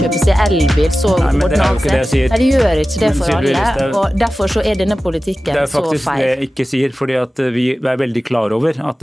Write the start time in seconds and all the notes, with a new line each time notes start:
Already playing: D4 C5 F5
0.12 cabasa, claves
0.22 D2, kick, cabasa
0.35 cabasa
0.46 closed hi-hat
0.60 D2, cabasa, claves
0.65 D5
0.70 kick, clap, cabasa
0.84 cabasa
0.94 closed hi-hat
1.07 low conga, cabasa
1.17 kick, cabasa, claves
1.31 D2, cabasa
1.41 A1, closed hi-hat
1.55 D2, cabasa
1.65 kick, clap, cabasa
1.79 cabasa, claves
1.89 D2, closed hi-hat, low conga
2.03 cabasa
2.12 D2, kick, cabasa
2.27 cabasa
2.36 closed hi-hat, claves
2.50 D2, cabasa
2.60 kick, clap, cabasa
2.74 cabasa
2.84 closed hi-hat
2.98 low conga, cabasa, claves
3.08 kick, cabasa
3.22 A1, cabasa
3.32 F2, closed hi-hat, low conga
3.46 cabasa
3.55 kick, clap, cabasa, claves
3.69 D1, cabasa
3.79 closed hi-hat, low conga
3.93 cabasa
4.02 D2, kick, cabasa
4.17 cabasa, claves
4.27 closed hi-hat
4.41 D2, cabasa
4.50 kick, clap, cabasa
4.65 cabasa
4.74 closed hi-hat, claves
4.89 low conga, cabasa
4.98 kick, cabasa
5.12 D2, cabasa
5.22 A1, closed hi-hat
5.36 D2, cabasa, claves
5.46 kick, clap, cabasa
5.60 cabasa
5.70 D2, closed hi-hat, low conga
5.84 cabasa
5.93 D2, kick, cabasa, claves
6.07 cabasa
6.17 closed hi-hat
6.31 D2, cabasa
6.41 kick, clap, cabasa
6.55 cabasa, claves
6.65 closed hi-hat
6.79 low conga, cabasa
6.89 kick, cabasa
7.03 cabasa
7.12 A1, closed hi-hat, low conga, claves
7.27 D2, cabasa
7.36 kick, clap, cabasa
7.51 cabasa
7.60 closed hi-hat, low conga
7.74 clap, cabasa, claves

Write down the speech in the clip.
kjøpe seg elbil, så ordner alt seg. Nei, det gjør ikke det for alle. og Derfor så er denne politikken så feil. Det er faktisk det jeg ikke sier, fordi at vi er veldig klar over at